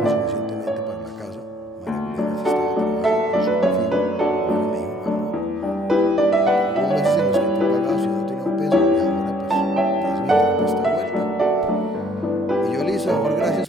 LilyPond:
<<
  \new Staff \with { instrumentName = "Upright piano" } { \time 3/4 \key d \major \tempo 4 = 105 d''4 cis''4. r8 | r4 <d' fis' a'>4 <a' e''>8 d''16 b'16 | cis''8 b'8 <d' fis' a'>4. r8 | r4 <e' g' b'>8 d''16 e''16 <b' d'' fis''>8 e''16 cis''16 |
d''16 b'16 cis''8 <e' g' b'>4. r8 | <e' g' cis''>4. a''8 <cis'' e'' g''>4 | <a' d'' fis''>4 e''4 <fis' a' d''>4 | r4 <e' g' b'>4 <a' bes' cis''>16 d''16 e''8 | }
  \new Staff \with { instrumentName = "Upright piano" } { \time 3/4 \key d \major <a,, e a e'>2. | d,8 <fis a d'>4 <fis a d'>4 <fis a d'>8 | fis,8 <fis a d'>4 <fis a d'>4 <fis a d'>8 | e,8 <g d'>4 <g d'>4 <g d'>8 |
g,8 <g e'>4 <g e'>4 <g e'>8 | e,8 <g cis'>4 <g cis'>4 <g cis'>8 | fis,,8 <fis a d'>4 <fis a d'>4 <fis a d'>8 | g,,8 <e b d'>4 <e b d'>8 a,,8 <g bes cis'>8 | }
>>